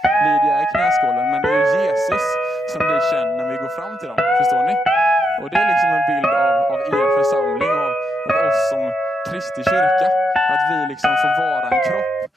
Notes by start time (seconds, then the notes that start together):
0.05 D#5 G#5
0.75 D#5 F#5
1.44 A4 C#5
2.12 B4 D#5
2.80 B4 D#5
2.91 E5
4.18 B4 F#5
4.86 E5 G#5
5.55 F5 G#5
6.24 C#5 F5
6.76 D#5
6.93 G#4 C#5
7.45 B4
7.61 B4 D#5
8.30 C#5 E5
9.67 C#5 F#5
10.36 F#5 A5
11.04 D#5 F#5
11.72 C5 D#5